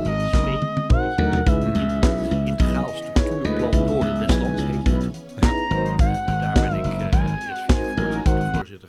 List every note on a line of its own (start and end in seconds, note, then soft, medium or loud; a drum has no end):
0.00 1.43 G#3 medium
0.00 1.43 C4 medium
0.00 0.24 D#4 medium
0.00 0.24 F#4 medium
0.00 1.45 G#4 medium
0.00 0.24 A#4 medium
0.00 0.25 D#5 medium
0.05 0.26 G#1 loud
0.05 0.87 D#5 loud
0.05 closed hi-hat medium
0.20 closed hi-hat medium
0.33 0.55 F#1 medium
0.33 0.46 F#3 medium
0.33 0.46 D#4 medium
0.33 0.46 A#4 loud
0.33 kick loud
0.33 snare medium
0.62 high tom medium
0.77 high tom medium
0.89 1.13 D#4 medium
0.89 1.14 F#4 medium
0.89 1.14 A#4 medium
0.89 1.14 C5 medium
0.89 1.49 F#5 loud
0.89 kick loud
0.89 mid tom medium
1.18 1.40 D2 loud
1.18 1.42 F#3 loud
1.18 1.42 D#4 loud
1.18 1.42 A#4 loud
1.18 floor tom loud
1.33 floor tom loud
1.46 1.68 C#2 loud
1.46 5.67 C#3 medium
1.46 5.67 E3 medium
1.46 5.67 B3 medium
1.46 5.67 C#4 medium
1.46 1.70 D#4 medium
1.46 1.70 E4 medium
1.46 1.70 G#4 medium
1.46 1.70 B4 medium
1.46 2.60 E5 loud
1.46 kick loud
1.46 closed hi-hat loud
1.61 closed hi-hat medium
1.75 2.03 C#2 loud
1.75 closed hi-hat medium
1.89 closed hi-hat medium
2.02 2.24 B1 medium
2.02 2.50 C#4 medium
2.02 2.50 E4 medium
2.02 2.50 G#4 medium
2.02 2.50 B4 medium
2.02 kick loud
2.02 snare loud
2.02 clap medium
2.17 2.29 G#3 medium
2.17 2.29 E4 medium
2.17 2.29 B4 medium
2.17 closed hi-hat soft
2.31 2.52 C#2 loud
2.31 closed hi-hat medium
2.46 closed hi-hat medium
2.59 2.81 B1 loud
2.59 2.72 G#3 medium
2.59 2.72 E4 medium
2.59 2.72 B4 medium
2.59 3.18 D#5 medium
2.59 kick loud
2.59 closed hi-hat medium
2.74 closed hi-hat medium
2.88 closed hi-hat medium
3.02 closed hi-hat medium
3.15 3.40 D#4 medium
3.15 3.40 E4 medium
3.15 3.40 G#4 medium
3.15 3.40 B4 medium
3.15 3.46 C#5 medium
3.15 kick loud
3.15 snare loud
3.15 clap medium
3.31 closed hi-hat soft
3.44 3.66 D2 medium
3.44 3.69 G#3 loud
3.44 3.69 E4 medium
3.44 3.69 B4 loud
3.44 3.75 D#5 medium
3.44 closed hi-hat medium
3.59 closed hi-hat medium
3.72 3.94 C#2 loud
3.72 3.96 D#4 medium
3.72 3.96 E4 medium
3.72 3.96 G#4 medium
3.72 3.97 B4 medium
3.72 4.32 E5 loud
3.72 kick loud
3.72 closed hi-hat medium
3.88 closed hi-hat medium
4.01 4.22 C#2 medium
4.01 closed hi-hat medium
4.16 closed hi-hat medium
4.29 4.51 B1 loud
4.29 4.76 D#4 medium
4.29 4.77 E4 medium
4.29 4.77 G#4 medium
4.29 4.77 B4 medium
4.29 4.87 G#5 loud
4.29 kick loud
4.29 snare loud
4.29 clap medium
4.44 4.56 G#3 medium
4.44 4.56 E4 medium
4.44 4.56 B4 medium
4.44 closed hi-hat medium
4.58 4.79 C#2 loud
4.58 closed hi-hat medium
4.73 closed hi-hat medium
4.86 5.07 B1 loud
4.86 4.99 G#3 medium
4.86 4.99 E4 medium
4.86 4.99 B4 medium
4.86 kick loud
4.86 closed hi-hat medium
5.01 closed hi-hat medium
5.14 closed hi-hat medium
5.29 closed hi-hat medium
5.42 5.66 D#4 medium
5.42 5.66 E4 medium
5.42 5.66 G#4 medium
5.42 5.67 B4 medium
5.42 5.96 A#5 loud
5.42 kick loud
5.42 snare loud
5.42 clap loud
5.58 closed hi-hat medium
5.70 6.13 G#1 loud
5.70 5.95 F#3 loud
5.70 8.62 G#3 medium
5.70 8.62 C4 medium
5.70 6.39 D#4 medium
5.70 5.95 D#4 loud
5.70 6.39 F#4 medium
5.70 8.62 F#4 medium
5.70 6.40 A#4 medium
5.70 5.78 B4 medium
5.70 5.95 C5 loud
5.70 closed hi-hat medium
5.77 6.43 C5 medium
5.86 closed hi-hat medium
5.99 6.74 F#5 loud
5.99 kick loud
5.99 closed hi-hat medium
6.14 closed hi-hat medium
6.28 6.49 G#1 loud
6.28 closed hi-hat medium
6.42 closed hi-hat soft
6.55 6.77 G#1 medium
6.55 7.03 D#4 medium
6.55 7.03 F#4 medium
6.55 7.03 A#4 medium
6.55 7.03 D#5 loud
6.55 kick loud
6.55 snare loud
6.55 clap medium
6.70 6.82 F#3 medium
6.70 6.82 D#4 medium
6.70 6.82 C5 medium
6.70 7.09 E5 loud
6.70 closed hi-hat soft
6.84 7.06 F#1 medium
6.84 closed hi-hat medium
6.99 closed hi-hat medium
7.12 7.34 G#1 loud
7.12 7.25 F#3 medium
7.12 7.25 D#4 medium
7.12 7.25 A#4 medium
7.12 7.53 G#5 loud
7.12 kick loud
7.12 closed hi-hat medium
7.28 closed hi-hat medium
7.41 closed hi-hat medium
7.53 7.65 F#5 loud
7.53 closed hi-hat medium
7.68 7.92 D#4 medium
7.68 7.93 F#4 medium
7.68 7.93 A#4 medium
7.68 7.93 C5 medium
7.68 8.27 G#5 loud
7.68 kick loud
7.68 snare loud
7.68 clap loud
7.84 closed hi-hat medium
7.97 8.19 A1 medium
7.97 8.21 F#3 loud
7.97 8.21 D#4 medium
7.97 8.21 A#4 loud
7.97 closed hi-hat medium
8.12 closed hi-hat medium
8.25 8.47 G#1 loud
8.25 8.49 D#4 medium
8.25 8.49 F#4 medium
8.25 8.50 A#4 medium
8.25 8.50 C5 medium
8.25 8.62 F#5 loud
8.25 kick loud
8.25 closed hi-hat medium
8.41 closed hi-hat medium
8.54 8.62 G#1 loud
8.54 closed hi-hat medium